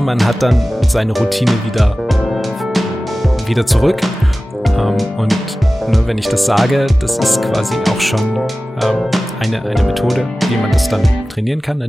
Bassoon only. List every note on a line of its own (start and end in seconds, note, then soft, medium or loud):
0.70 0.81 A2 medium
1.15 1.41 G2 loud
1.98 2.08 A#2 medium
2.11 2.51 A2 loud
3.25 3.36 C3 medium
3.71 3.96 A2 loud
4.53 4.64 G#2 medium
4.66 5.07 G2 loud
5.81 5.91 A2 medium
6.26 6.51 G2 loud
7.08 7.19 A#2 medium
7.22 7.62 A2 loud
8.36 8.47 C3 medium
8.81 9.07 A2 loud
9.64 9.74 G#2 medium
9.77 10.17 G2 loud
10.91 11.02 A2 medium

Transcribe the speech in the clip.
man hat dann seine Routine wieder, äh, wieder zurück. Ähm, und ne, wenn ich das sage, das ist quasi auch schon ähm, eine, eine Methode, wie man das dann trainieren kann, ne?